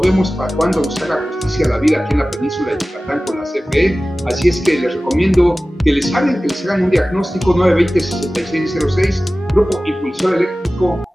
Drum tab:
HH |x---xxxxx---x-x-x---x---x---x---|x---xxxxx---x-x-x---x---x---x---|x---xxxxx---x-x-x---x---x---x---|
SD |--------o---------------o-------|--------o---------------o-------|--------o---------------o-------|
BD |o-------------o---o-------------|o-----o-------o---o---------o---|o-------------o---o---------o---|